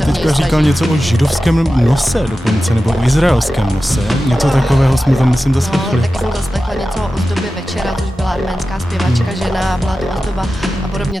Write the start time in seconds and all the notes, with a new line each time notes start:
0.02 F1, kick, closed hi-hat
0.23 cross-stick
0.43 F1, closed hi-hat
0.64 F2, snare, closed hi-hat
0.74 closed hi-hat
0.84 snare, clap, closed hi-hat
1.15 cross-stick, closed hi-hat
1.25 D#1, closed hi-hat
1.35 cross-stick
1.45 kick, cross-stick, open hi-hat
1.66 F1, kick, closed hi-hat
1.86 cross-stick
2.07 F1, closed hi-hat
2.27 F2, closed hi-hat
2.37 closed hi-hat
2.47 snare, clap, closed hi-hat
2.68 cross-stick
2.78 closed hi-hat
2.88 D#1, closed hi-hat
3.09 F1, open hi-hat
3.29 F1, kick, closed hi-hat
3.49 cross-stick
3.70 F1, closed hi-hat
3.90 F1, kick, snare, closed hi-hat
4.01 closed hi-hat
4.11 G#1, snare, clap, closed hi-hat
4.31 F#1
4.41 cross-stick, closed hi-hat
4.51 closed hi-hat
4.62 cross-stick
4.72 D#1, kick, cross-stick, open hi-hat
4.92 F1, kick, closed hi-hat
5.13 cross-stick
5.33 F1, closed hi-hat
5.54 F2, closed hi-hat
5.64 closed hi-hat
5.74 snare, clap, closed hi-hat
5.94 cross-stick
6.05 closed hi-hat
6.15 D#1, closed hi-hat
6.35 F1, open hi-hat
6.56 F1, kick, closed hi-hat
6.76 cross-stick
6.96 F1, closed hi-hat
7.17 F2, snare, closed hi-hat
7.27 closed hi-hat
7.37 snare, clap, closed hi-hat
7.68 cross-stick, closed hi-hat
7.78 D#1, closed hi-hat
7.88 cross-stick
7.98 kick, cross-stick, open hi-hat
8.19 F1, kick, closed hi-hat
8.39 cross-stick
8.60 F1, closed hi-hat
8.80 F2, closed hi-hat
8.90 closed hi-hat
9.00 snare, clap, closed hi-hat
9.21 cross-stick
9.31 closed hi-hat
9.41 D#1, closed hi-hat
9.62 F1, open hi-hat
9.82 F1, kick, closed hi-hat
10.02 cross-stick
10.23 F1, closed hi-hat
10.43 F1, kick, snare, closed hi-hat
10.54 closed hi-hat
10.64 snare, clap, closed hi-hat, high tom
10.74 high tom
10.94 cross-stick, closed hi-hat, mid tom
11.05 closed hi-hat, mid tom